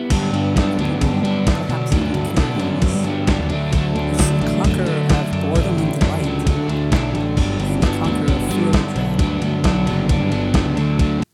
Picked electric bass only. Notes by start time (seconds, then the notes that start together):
0.10 G2
0.32 G2
0.56 G2
0.78 D2
1.01 C#3
1.12 G2
1.23 G3
1.69 B2
1.91 D2
2.14 D2
2.37 B2
2.59 F#2
2.82 F#2
2.94 G3
3.05 G2
3.39 D#2
3.50 D2
3.95 D2
4.19 D2
4.41 A1
4.64 F#2
4.75 D2
4.86 D3
5.32 F#2
5.55 A1
5.77 A1
6.01 F#2
6.23 C#2
6.46 C#2
6.57 D3
6.68 D2
6.91 B1
7.13 A1
7.37 G1
7.59 G1
7.82 G1
8.05 D2
8.28 C#2
8.39 G1
8.50 G2
8.96 B1
9.18 D2
9.42 D2
9.64 B1
9.86 F#1
10.09 F#1
10.20 G2
10.31 G1
10.64 C#2
10.76 D2
11.20 D2